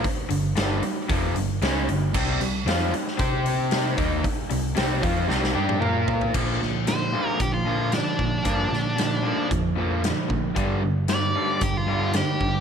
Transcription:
0.04 muted overdriven electric guitar stroke, muted distorted electric guitar stroke, muted picked electric bass stroke, kick, open hi-hat
0.29 G1 G2 D3, open hi-hat
0.56 G1 G2 D3 G3, snare, open hi-hat
0.83 muted overdriven electric guitar stroke, muted picked electric bass stroke, muted distorted electric guitar stroke, open hi-hat
1.09 F1 F2 C3 F3, kick, open hi-hat
1.36 G1 G2 D3, open hi-hat
1.62 C#2 C#3 G#3 C#4, snare, open hi-hat
1.88 G1 G2 D3, open hi-hat
2.14 C2 C3 G3 C4, kick, crash
2.40 C2 C3 G3, open hi-hat
2.66 F2 F3 C4 F4, snare, open hi-hat
2.92 muted overdriven electric guitar stroke, muted picked electric bass stroke, muted distorted electric guitar stroke, open hi-hat
3.08 snare
3.18 C3 C4 G4 C5, kick, open hi-hat
3.46 open hi-hat
3.71 snare, open hi-hat
3.96 D#2 D#3 A#3 D#4, kick, open hi-hat
4.24 muted picked electric bass stroke, muted overdriven electric guitar stroke, muted distorted electric guitar stroke, kick, open hi-hat
4.50 C2 C3 G3, open hi-hat
4.75 C2 C3 G3 C4, snare, open hi-hat
5.01 F2 F3 C4 F4, kick, open hi-hat
5.28 C2 C3 G3 C4, snare
5.44 snare
5.54 G2 G3 D4 G4
5.69 high tom
5.80 A#2 A#3 F4 A#4, mid tom
6.08 floor tom
6.21 floor tom
6.33 A#2 D3 F3 A#3, kick, crash
6.61 A#2 D3 F3, snare
6.87 A#2 D3 F3 C5, snare, closed hi-hat
7.13 A#2 D3 F3 A#3
7.27 A#4
7.40 A#2 D3 F3 G4, kick, closed hi-hat
7.54 F4
7.65 A#2 D3 F3 A#3
7.92 A#2 D3 F3 D4, snare, closed hi-hat
8.19 A#2 D3 F3, kick
8.44 G2 A#2 D3 F3 A#3, kick, closed hi-hat
8.70 A#2 D3 F3, snare
8.96 A#2 D3 F3, snare, closed hi-hat
9.23 A#2 D3 F3 A#3
9.48 F2 A#2 D3 F3, kick, closed hi-hat
9.76 A#2 D3 F3 A#3
10.02 A#2 D3 F3, snare, closed hi-hat
10.28 A#2 D3 F3, kick
10.55 G2 D3 G3, kick, closed hi-hat
10.83 G2 D3
11.08 G2 D3 D5, snare, closed hi-hat
11.36 G2 D3 G3
11.61 G2 D3 G4, kick, closed hi-hat
11.77 F4
11.87 G2 D3 G3
12.13 G2 D3 G4, snare, closed hi-hat
12.40 G2 D3, kick

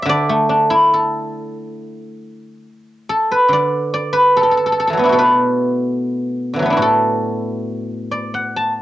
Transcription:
Already playing: F#5
0.02 D3 E5
0.09 D5
0.29 A3
0.49 D4
0.70 E4
0.94 A4
3.09 A4
3.31 B4
3.48 D3
3.53 D5
3.94 D5
4.13 B4
4.37 A4
4.43 A4
4.51 A4
4.57 A4
4.66 A4
4.72 A4
4.80 A4
4.87 E3 A4
4.93 F#3
4.97 A3 B3
5.04 D4 E4
5.09 B2 F#4 A4
5.19 B4
6.54 D3 E3
6.59 F#3 A3
6.66 B3
6.70 D4 E4
6.77 A2 F#4
6.82 A4
8.11 D5
8.34 F#5
8.56 A5

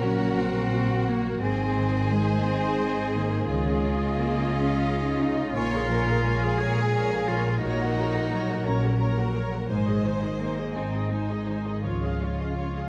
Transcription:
Already playing: A#1 A#2 C#3 A#3 F#4 A#4 F#5
0.03 F#3 C#4
0.38 C4 F#4
1.08 A#3
1.42 G#1 G#2 C4 G#4 C5 D#5
1.76 D#3
2.11 G#3
2.46 C4 D#4
2.80 C4
3.15 D#3 A#3
3.49 C#2 C#3 G#3 F4 D#5 F5
3.84 C#4
4.18 G#3 A#3
4.53 C#4 F4
4.86 D#4
5.20 C#4 D#4
5.53 A#1 A#2 F4 A#4 C#5 G#5
5.73 G#4 A#4 F5
5.89 F3 A#4 C#5 G#5
6.07 G#4 A#4 F5
6.23 G#3 G#4 A#4 C#5 G#5
6.42 G#4 A#4 F5
6.58 A#1 A#2 F4 G#4 A#4 C#5 G#5
6.77 G#4 A#4 F5
6.93 C#4 A#4 C#5 G#5
7.11 G#4 A#4 F5
7.27 F3 F4 A#4 C#5 G#5
7.47 G#4 A#4 F5
7.61 A#1 A#2 D#4 F#4 A#4 C#5 A#5
7.81 F#4 A#4 F#5
7.96 A#3 A#4 C#5 A#5
8.14 F#4 A#4 F#5
8.31 F#3 A#4 C#5 A#5
8.49 F#4 A#4 F#5
8.64 A#1 A#2 C#4 F#4 A#4 C#5 A#5
8.82 F#4 A#4 F#5
8.99 C#4 A#4 C#5 A#5
9.17 F#4 A#4 F#5
9.34 A#3 A#4 C#5 A#5
9.52 F#4 A#4 F#5
9.69 G#1 G#2 G#3 D#4 C5 G#5
9.86 G#4 D#5
10.04 D#3 D#4 C5 G#5
10.22 G#4 D#5
10.39 G#3 A#3 D#4 C5 G#5
10.57 G#4 D#5
10.74 G#1 G#2 C4 D#4 C5 G#5
10.93 G#4 D#5
11.10 G#3 C4 D#4 C5 G#5
11.29 G#4 D#5
11.47 D#3 D#4 C5 G#5
11.65 G#4 D#5
11.83 C#2 C#3 F3 F4 C#5 F5
12.02 G#4 D#5 F5
12.19 G#3 F4 C#5 F5
12.37 G#4 D#5 F5
12.56 C#4 F4 C#5 F5
12.75 G#4 D#5 F5

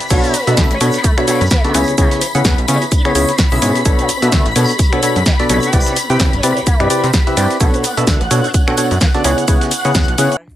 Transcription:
0.00 snare, closed hi-hat, shaker
0.10 B1 B2 B3 D4 F#4 A4 C#5 B5 B6, kick, closed hi-hat, crash, tambourine, shaker
0.24 closed hi-hat, tambourine, shaker
0.34 open hi-hat, tambourine, shaker
0.47 B2 B3 D4 F#4 A4 E5, closed hi-hat, tambourine, shaker
0.57 D2, kick, snare, closed hi-hat, tambourine, shaker
0.71 A1, snare, closed hi-hat, tambourine
0.80 B2 B3 D4 F#4 A4 C#5, snare, open hi-hat, tambourine, shaker
0.94 closed hi-hat, tambourine, shaker
1.04 kick, closed hi-hat, tambourine, shaker
1.18 B2 B3 D4 F#4 A4 C#5, finger snap, closed hi-hat, tambourine
1.28 B2 B3 D4 F#4 A4 C#5, open hi-hat, tambourine, shaker
1.41 F#2, closed hi-hat, tambourine, shaker
1.51 kick, snare, closed hi-hat, tambourine, shaker
1.64 C#3 B3 D4 F#4 A4 D5, snare, closed hi-hat, tambourine
1.74 C#2 C#3 B3 C#4 E4 G#4 C#5, open hi-hat, tambourine, shaker
1.88 closed hi-hat, tambourine, shaker
1.98 C#2 C#3 B3 C#4 E4 G#4 C#5, kick, closed hi-hat, tambourine, shaker
2.11 snare, closed hi-hat, tambourine, shaker
2.21 open hi-hat, tambourine, shaker
2.34 C#3 B3 C#4 E4 G#4 F#5, closed hi-hat, tambourine, shaker
2.45 E2, kick, snare, closed hi-hat, tambourine, shaker
2.58 B1, closed hi-hat, tambourine
2.68 C#3 B3 C#4 E4 G#4 C#5, open hi-hat, tambourine, shaker
2.82 closed hi-hat, tambourine, shaker
2.92 kick, closed hi-hat, shaker
3.05 C#3 B3 C#4 E4 G#4 C#5, finger snap, closed hi-hat, tambourine
3.15 C#2 C#3 B3 C#4 E4 G#4 C#5, open hi-hat, tambourine, shaker
3.29 snare, closed hi-hat, tambourine, shaker
3.38 kick, snare, closed hi-hat, tambourine, shaker
3.52 B1 C#3 B3 C#4 E4 G#4 E5, snare, closed hi-hat, tambourine
3.62 G#2 B2 B3 C#4 E4 G#4 C#5, open hi-hat, tambourine, shaker
3.75 snare, closed hi-hat, tambourine, shaker
3.85 B1 B2 B3 D4 F#4 A4 C#5, kick, closed hi-hat, tambourine, shaker
3.98 closed hi-hat, tambourine, shaker
4.09 open hi-hat, tambourine, shaker
4.22 B2 B3 D4 F#4 A4 E5, closed hi-hat, tambourine, shaker
4.32 D2, kick, snare, closed hi-hat, tambourine, shaker
4.46 A1, snare, closed hi-hat
4.56 B2 B3 D4 F#4 A4 C#5, snare, open hi-hat, tambourine, shaker
4.69 closed hi-hat, tambourine, shaker
4.79 kick, closed hi-hat, tambourine, shaker
4.93 B2 B3 D4 F#4 A4 C#5, finger snap, closed hi-hat, tambourine
5.03 B2 B3 D4 F#4 A4 C#5, open hi-hat, tambourine, shaker
5.15 F#2, closed hi-hat, tambourine, shaker
5.26 kick, snare, closed hi-hat, shaker
5.39 B2 B3 D4 F#4 A4 D5, snare, closed hi-hat, tambourine
5.49 B1 C3 B3 D4 F#4 A4 C#5, open hi-hat, tambourine, shaker
5.63 closed hi-hat, tambourine, shaker
5.73 C2 C3 C4 E4 G4 B4 D5, kick, closed hi-hat, tambourine, shaker
5.86 snare, closed hi-hat, tambourine, shaker
5.96 open hi-hat, tambourine, shaker
6.09 C3 C4 E4 G4 B4 G5, closed hi-hat, tambourine, shaker
6.20 E2, kick, snare, closed hi-hat, tambourine, shaker
6.33 G1, closed hi-hat, tambourine
6.43 C3 C4 E4 G4 B4 D5, open hi-hat, tambourine, shaker
6.57 closed hi-hat, tambourine, shaker
6.67 kick, closed hi-hat, tambourine, shaker
6.80 G2 C3 C4 E4 G4 B4 D5, finger snap, closed hi-hat, tambourine
6.90 C3 C4 E4 G4 B4 D5, open hi-hat, tambourine, shaker
7.04 C3, snare, closed hi-hat, tambourine, shaker
7.14 kick, snare, closed hi-hat, tambourine, shaker
7.27 C3 C4 E4 G4 B4 E5, snare, closed hi-hat, tambourine
7.37 G2 C4 E4 G4 B4 D5, open hi-hat, tambourine, shaker
7.50 snare, closed hi-hat, tambourine, shaker
7.60 B1 B2 B3 D4 F#4 A4 C#5 F#5 F#6, kick, closed hi-hat, tambourine, shaker
7.73 closed hi-hat, tambourine, shaker
7.84 open hi-hat, tambourine, shaker
7.97 B2 B3 D4 F#4 A4 E5, closed hi-hat, tambourine, shaker
8.07 D2, kick, snare, closed hi-hat, tambourine, shaker
8.21 A1, snare, closed hi-hat, tambourine
8.31 B2 B3 D4 F#4 A4 C#5, snare, open hi-hat, tambourine, shaker
8.44 closed hi-hat, tambourine, shaker
8.54 kick, closed hi-hat, tambourine, shaker
8.68 B2 B3 D4 F#4 A4 C#5, finger snap, closed hi-hat, tambourine
8.77 B2 B3 D4 F#4 A4 C#5, open hi-hat, tambourine, shaker
8.91 F#2, closed hi-hat, tambourine, shaker
9.01 kick, snare, closed hi-hat, tambourine, shaker
9.14 C#3 B3 D4 F#4 A4 D5, snare, closed hi-hat, tambourine
9.24 C#2 C#3 B3 C#4 E4 G#4 C#5, open hi-hat, tambourine, shaker
9.38 closed hi-hat, tambourine, shaker
9.48 C#2 C#3 B3 C#4 E4 G#4 C#5, kick, closed hi-hat, tambourine, shaker
9.61 snare, closed hi-hat, tambourine, shaker
9.71 open hi-hat, tambourine, shaker
9.84 C#3 B3 C#4 E4 G#4 F#5, closed hi-hat, tambourine, shaker
9.94 E2, kick, snare, closed hi-hat, tambourine, shaker
10.08 B1, closed hi-hat, tambourine
10.18 C#3 B3 C#4 E4 G#4 C#5, open hi-hat, tambourine, shaker
10.31 closed hi-hat, tambourine, shaker

